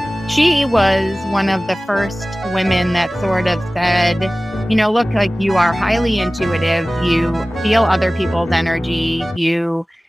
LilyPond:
<<
  \new Staff \with { instrumentName = "Bandoneon" } { \time 4/4 \key a \major \tempo 4 = 129 a''2.~ a''8 <gis'' b''>8 | <e'' a''>8 <e'' gis''>8 <cis'' fis''>8 <cis'' e''>4 <b' d''>4 <a' cis''>8 | <cis'' e''>8. <d'' fis''>4 r4. r16 <gis'' b''>8 | <fis'' a''>8 <e'' gis''>8 <dis'' fis''>8 <cis'' e''>4 <b' dis''>4 <e'' gis''>8 |
<cis'' fis''>8. <cis'' e''>4 r4. r16 <d'' fis''>8 | }
  \new Staff \with { instrumentName = "Cello" } { \time 4/4 \key a \major cis'2 e'4 cis'4 | r1 | r1 | r1 |
r1 | }
  \new Staff \with { instrumentName = "Grand piano" } { \clef bass \time 4/4 \key a \major << { <a,, a, e a cis' a'>4. <e,, e, e a cis' a'>4. <a,, a, e a cis' a'>8 r8 | <a,, a, e a cis' a'>4. <e,, e, e a cis' a'>8 r8 <a,, a, cis e a a'>4. | <a,, a, cis e a fis'>4. <a,, a, e a cis' fis'>8 r8 <a,, a, e a cis' fis'>4. | <b,, b, dis a b fis'>4. <fis,, fis, dis a b fis'>8 r8 <b,, b, dis a b fis'>4. |
<e, e a cis' a'>4. <e, e a cis' a'>8 <e, e gis b fis'>8 <b,, b, e gis b fis'>4. | } \\ { r1 | r1 | r2. r8 r32 gis,,32 a,,32 bes,,32 | r1 |
r2. r8 r32 fis,,32 g,,32 r32 | } >> }
  \new Staff \with { instrumentName = "Double bass" } { \clef bass \time 4/4 \key a \major a,,4. e,,8 r2 | a,,4. e,,8 r8 a,,4. | a,,4. a,,8 r8 a,,4 a,,8 | b,,4. fis,,8 r8 b,,4. |
e,4. e,8 e,8 b,,4 g,,8 | }
>>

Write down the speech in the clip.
She was one of the first women that sort of said, you know, look, like you are highly intuitive. You feel other people's energy. You